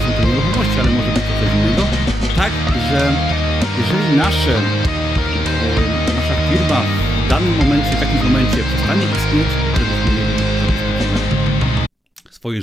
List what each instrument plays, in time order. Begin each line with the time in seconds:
Already playing: picked electric bass G#1, distorted electric guitar G#2 D#3 G#3 C4 D#4, tonewheel organ G#3 F4 A#4, lead electric guitar D#5
0.23 picked electric bass G#1, lead electric guitar C5, kick
0.53 picked electric bass G#1, distorted electric guitar G#2 D#3 G#3, lead electric guitar C5, crash
0.84 picked electric bass G#1, lead electric guitar D#5, kick
1.15 picked electric bass G#1, distorted electric guitar G#2 D#3 G#3 C4 D#4, snare, crash
1.46 picked electric bass G#1, distorted electric guitar G#2 D#3 G#3 C4 D#4
1.77 picked electric bass C2, snare
1.92 snare
2.07 picked electric bass G#1, snare
2.23 snare
2.37 picked electric bass D#2, distorted electric guitar D#3 G3 A#3 D#4, tonewheel organ D#4 F5, kick, crash
2.67 picked electric bass D#2, lead electric guitar F5, kick
2.98 picked electric bass D#2, crash
3.29 picked electric bass D#2, distorted electric guitar D#3 A#3 D#4, lead electric guitar D#5
3.61 picked electric bass G2, lead electric guitar A#4, snare, crash
3.90 picked electric bass D#3, distorted electric guitar D#3 G3 A#3 D#4
3.95 lead electric guitar A#4
4.21 picked electric bass D#2, distorted electric guitar D#3 G3 A#3 D#4, crash
4.53 picked electric bass G#2
4.57 lead electric guitar C5
4.84 picked electric bass D#2, distorted electric guitar D#3 G3 A#3 D#4, kick, crash
4.88 lead electric guitar D#5
5.15 picked electric bass D#2, lead electric guitar A#4, kick
5.45 picked electric bass D#2, lead electric guitar C5, crash
5.77 picked electric bass D#2, distorted electric guitar D#3 A#3 D#4, lead electric guitar D#5, kick
6.07 picked electric bass D#2, snare, crash
6.36 picked electric bass D#2, distorted electric guitar D#3 G3 A#3 D#4
6.55 snare
6.69 picked electric bass G2, distorted electric guitar D#3 G3 A#3 D#4, crash
6.99 picked electric bass G1
7.29 picked electric bass G#1, distorted electric guitar G#2 D#3 G#3 C4 D#4, tonewheel organ G#3 D#4, kick, crash
7.61 picked electric bass G#1, lead electric guitar F5, kick
7.92 picked electric bass G#1, crash
8.21 picked electric bass G#1, distorted electric guitar D#3 G#3, lead electric guitar D#5
8.25 distorted electric guitar G#2
8.53 picked electric bass C2, lead electric guitar C5, snare, crash
8.82 picked electric bass G#2, distorted electric guitar G#2 D#3 G#3 C4 D#4, lead electric guitar C5
9.00 snare
9.12 distorted electric guitar G#2 D#3 G#3 C4 D#4, lead electric guitar A#4, crash
9.16 picked electric bass G#1, distorted electric guitar D#3 G#3
9.46 picked electric bass C2
9.75 picked electric bass G#1, distorted electric guitar G#2 D#3 G#3 C4 D#4, lead electric guitar C5, kick, crash
9.79 tonewheel organ C5
10.07 picked electric bass G#1, kick
10.38 picked electric bass G#1, crash
10.69 picked electric bass G#1, distorted electric guitar G#2 D#3 G#3, kick
10.99 picked electric bass G#1, snare
11.15 snare
11.29 picked electric bass G#1, distorted electric guitar G#2 D#3 G#3 C4 D#4, high tom
11.46 high tom
11.61 picked electric bass C2, distorted electric guitar G#2 D#3 G#3 C4 D#4, mid tom
11.77 mid tom